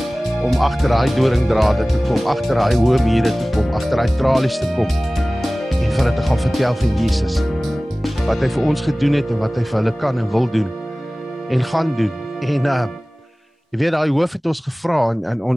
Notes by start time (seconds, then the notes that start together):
Already playing: D3 F3 A#3 F4 A#4 F5 G#5 D6
0.00 D5
0.12 D#5, muted picked electric bass stroke
0.24 A#1, closed hi-hat, tambourine
0.53 D2 F5, kick, closed hi-hat, tambourine
0.79 F3 A#3 D4 F4, kick, closed hi-hat, tambourine
0.87 G3
0.94 C2
1.07 G1 D5, snare, closed hi-hat, tambourine
1.21 C5, snare, closed hi-hat
1.35 G#1, kick, closed hi-hat, tambourine
1.61 A#1 F3 A#3 D4 F4 D5, kick, closed hi-hat, tambourine
1.77 C5
1.89 kick, closed hi-hat, tambourine
2.03 C2, snare
2.16 A#4, snare, closed hi-hat, tambourine
2.31 D5, muted picked electric bass stroke
2.44 A#1, closed hi-hat, tambourine
2.58 snare
2.71 D2 F5, kick, closed hi-hat, tambourine
2.86 closed hi-hat
2.97 F3 A#3 D4 F4, kick, closed hi-hat, tambourine
3.12 C2
3.25 A#1 D5, snare, closed hi-hat, tambourine
3.40 C5, snare, closed hi-hat
3.52 D#2 D#3 G3 A#3 D#4 F4 G4 D#5, kick, closed hi-hat, tambourine
3.80 D5, closed hi-hat, tambourine
3.96 C5
4.08 kick, closed hi-hat, tambourine
4.21 D#2
4.35 D5, snare, closed hi-hat, tambourine
4.48 D#5, muted picked electric bass stroke
4.62 F2 D#4 A#4 G5, closed hi-hat, tambourine
4.84 G5
4.89 D#2 F5, kick, closed hi-hat, tambourine
5.04 closed hi-hat
5.16 G3 A#3 D#4 F4, kick, closed hi-hat, tambourine
5.30 G2
5.44 D5, snare, closed hi-hat, tambourine
5.60 C5
5.71 F2 C4, kick, closed hi-hat, tambourine
5.85 D2
5.99 D#2 G3 A#3 D#4 F4 D5, kick, closed hi-hat, tambourine
6.26 C5, kick, closed hi-hat, tambourine
6.40 F2
6.54 snare, closed hi-hat, tambourine
6.67 muted picked electric bass stroke
6.81 D#2, kick, closed hi-hat, tambourine
6.96 snare
7.08 G2 A#4, kick, closed hi-hat, tambourine
7.22 F2
7.35 G3 A#3 D#4 F4, kick, closed hi-hat, tambourine
7.49 D#2
7.63 D2, tambourine
7.90 G#1, tambourine
8.04 snare
8.16 A#1 D3 F3 A#3 D4 F4 A#4 D5 F5, kick, crash, tambourine
8.20 F4 A#4